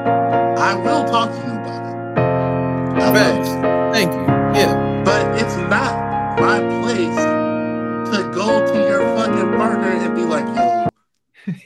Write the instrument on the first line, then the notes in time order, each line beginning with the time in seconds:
upright piano
Already playing: C#4 F4 A#4 F5 G#5
0.05 A#2 F3 C#4 F4 A#4 F5
0.32 C#4 F4 A#4 F5
0.84 C#4 F4 A#4 F5
2.16 F2 C3 C4 F4 A4 D#5
2.96 C4 F4 A4 D#5
3.63 C4 F4 A4 D#5
4.28 C#2 G#2 C#4 F4 G#4 F5
4.54 C#4 F4 G#4 G#5
5.06 C#4 F4 G#4 A#4
5.85 F5
6.12 G#5
6.37 A#2 F3 A#3 C#4 A#4
7.17 D#4 D#5
8.48 A#2 F3 C#4 C#5
8.75 C#4 C#5
9.00 A#3 A#4
9.27 A#2 F3 G#3 C#4 G#4
9.53 A#3 A#4
10.57 F4 F5
10.85 F2 D#3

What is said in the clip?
I will talk to you about it. I will. Facts. thank you yeah But it's not my place to go to your fucking partner and be like, yo,